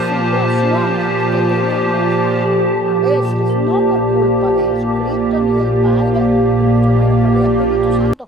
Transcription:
Already playing: A#2 F3 A#3 F4 G4 C5 A5
2.46 A#1 A#3 F4 A4
2.51 A#3
3.02 D5
3.25 G4
3.50 A#4
3.74 C5

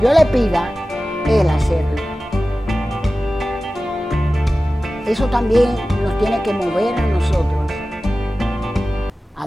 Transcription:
Already playing: F3 B3 D4 F4
0.05 B3 D4 G4, closed hi-hat
0.17 G1 G2 G3 B3 D4 G4, kick, cross-stick, closed hi-hat
0.54 B3 D4 G4, closed hi-hat
0.76 B3 D4 G4, closed hi-hat
0.89 F3 A3 D4 F4, closed hi-hat
1.25 D2 D3 A3 D4 F4, closed hi-hat
1.47 A3 D4 F4 A4, closed hi-hat
1.61 kick, cross-stick, closed hi-hat
1.97 A3 D4 F4 A4, closed hi-hat
2.20 A3 D4 F4, closed hi-hat
2.32 G1 G2 G3 B3 D4 G4, closed hi-hat
2.68 A1 A2 F3 B3 D4 F4 G4, closed hi-hat
2.91 B3 D4 G4, closed hi-hat
3.04 G1 G2 G3 B3 D4 G4, kick, cross-stick, closed hi-hat
3.40 B3 D4 G4, closed hi-hat
3.61 B3 D4 G4, closed hi-hat
3.75 F3 A3 D4 F4, closed hi-hat
4.11 D2 D3 F3 A3 D4, closed hi-hat
4.32 F3 A3 D4 F4 A4, closed hi-hat
4.47 kick, cross-stick, closed hi-hat
4.82 F3 A3 D4 F4 A4, closed hi-hat
5.06 F3 A3 D4, closed hi-hat
5.18 G1 G2 G3 B3 D4 G4, closed hi-hat
5.54 A1 A2 F3 B3 D4 F4 G4, closed hi-hat
5.76 B3 D4 G4, closed hi-hat
5.90 G1 G2 G3 B3 D4 G4, kick, cross-stick, closed hi-hat
6.26 B3 D4 G4, closed hi-hat
6.47 B3 D4 G4, closed hi-hat
6.62 F3 A3 D4 F4, closed hi-hat
6.97 D2 D3 F3 A3 D4, closed hi-hat
7.19 F3 A3 D4 F4 A4, closed hi-hat
7.33 kick, cross-stick, closed hi-hat
7.68 F3 A3 D4 F4 A4, closed hi-hat
7.91 F3 A3 D4, closed hi-hat
8.04 G1 G2 G3 B3 D4 G4, closed hi-hat
8.39 A1 A2 F3 B3 D4 F4 G4, closed hi-hat
8.62 B3 D4 G4, closed hi-hat
8.75 G1 G2 G3 B3 D4 G4, kick, cross-stick, closed hi-hat

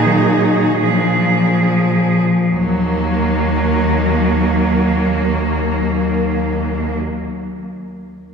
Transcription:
Already playing: A#2 D#4 G#4
0.05 F#3
0.81 A#2 F3 D4 G#4
2.55 D#2 F#3 A#3

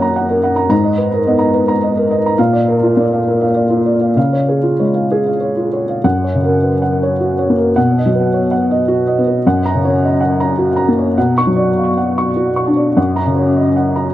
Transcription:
Already playing: F#2 A#3 A#4 C#5 F#5 A#5
0.02 A#5
0.16 F#5
0.29 A#4
0.43 F#5
0.56 A#5
0.69 G#2 A#5
0.84 D#5
0.97 B4
1.13 A#4
1.27 B3 D#5
1.39 A#5
1.54 B4
1.68 A#5
1.83 D#5
1.97 A#4
2.11 D#5
2.26 A#5
2.38 A#2 F5
2.53 D5
2.68 A#4
2.83 F4
2.97 A#3 D5
3.12 F5
3.28 A#4
3.41 F5
3.55 D5
3.70 F4
3.86 D5
4.01 F5
4.16 C#3 F5
4.33 C#5
4.49 G#4
4.63 F4
4.79 G#3 C#5
4.94 F5
5.12 G#4
5.26 F5
5.40 C#5
5.57 F4
5.73 C#5
5.88 F5
6.04 F#2 F#5
6.24 C#5
6.35 C#3
6.44 A#4
6.63 B4
6.82 F#5
7.03 C#5
7.21 F#4
7.38 C#5
7.49 A#3
7.58 A#4
7.76 B2 F#5
7.98 D#5
8.06 F#3
8.15 B4
8.33 C#5
8.51 F#5
8.71 D#5
8.88 F#4
9.07 D#5
9.18 B3
9.27 B4
9.47 F#2 F#5
9.66 A#5
9.75 C#3
9.85 C#5
10.03 D#5
10.21 F#5
10.40 A#5
10.58 F#4
10.76 A#5
10.88 A#3
10.99 C#5
11.18 B2 F#5
11.38 C#6
11.47 F#3
11.56 D5
11.77 F5
11.97 F#5
12.18 C#6
12.36 F#4
12.56 C#6
12.67 D4
12.76 D5
12.97 F#2 F#5
13.16 A#5
13.26 C#3
13.36 C#5
13.57 D#5
13.76 F#5
13.96 A#5

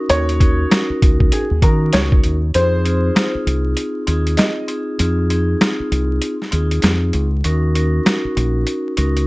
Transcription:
0.09 D#2 C#4 D#4 F#4 A#4 C#5, closed hi-hat
0.29 closed hi-hat
0.40 C#4 D#4 F#4 A#4, kick, closed hi-hat
0.70 C#4 D#4 F#4 A#4, snare, closed hi-hat
0.90 muted fingered electric bass stroke
1.02 C#2, kick, closed hi-hat
1.20 kick
1.32 G#4, closed hi-hat
1.51 D#2
1.62 D#3 C#4 D#4 F#4 A#4, kick, closed hi-hat
1.93 C#2 C#5, snare, closed hi-hat
2.12 kick
2.24 D#2, closed hi-hat
2.54 F2 C4 D#4 F4 G#4 C5, closed hi-hat
2.84 C4 D#4 F4 G#4, closed hi-hat
3.15 C4 D#4 F4 G#4, snare, closed hi-hat
3.35 muted fingered electric bass stroke
3.47 C2, closed hi-hat
3.77 closed hi-hat
4.07 D#2 C4 D#4 F4 G#4, closed hi-hat
4.27 closed hi-hat
4.37 D#5, snare, closed hi-hat
4.68 C4 D#4 F4 G#4, closed hi-hat
4.99 F2 C4 D#4 F4 G#4, closed hi-hat
5.30 C4 D#4 F4 G#4, closed hi-hat
5.61 C4 D#4 F4 G#4, snare, closed hi-hat
5.80 muted fingered electric bass stroke
5.92 C2, closed hi-hat
6.22 closed hi-hat
6.42 snare
6.51 D#2 C4 D#4 F4 G#4, closed hi-hat
6.71 closed hi-hat
6.82 F2, snare, closed hi-hat
7.13 C#2, closed hi-hat
7.44 D#2 C#4 D#4 F#4 A#4, closed hi-hat
7.75 C#4 D#4 F#4 A#4, closed hi-hat
8.05 C#4 D#4 F#4 A#4, snare, closed hi-hat
8.25 muted fingered electric bass stroke
8.37 A#1, closed hi-hat
8.67 closed hi-hat
8.97 C#2 C#4 D#4 F#4 A#4, closed hi-hat
9.17 closed hi-hat

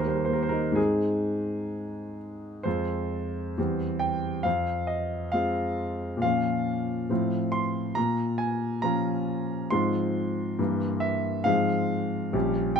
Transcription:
Already playing: D#2
0.00 A#4
0.05 G3 C5
0.16 A#4
0.25 A#3 C5
0.33 A#4
0.43 C5
0.49 D#4 A#4
0.72 G#2 G#3 C4 D#4 G#4
2.63 F2 G#3 C4 F4 C5
3.58 E2 G3 C4 G4
3.99 G5
4.43 F2 F5
4.87 D#5
5.32 G#3 C4 F4 F5
6.17 A#2
6.22 F3 C#4 F4 F5
7.10 A2 F3 C4 F4
7.52 C6
7.95 A#2 A#5
8.38 G#5
8.82 F3 C#4 F4 A#5
9.70 G#2 F3 C4 F4 C6
10.59 G2 E3 A#3 A#4
11.00 E5
11.44 G#2 F3 C4 G#4 F5
12.33 A#1 G3 C#4 G4
12.76 G5

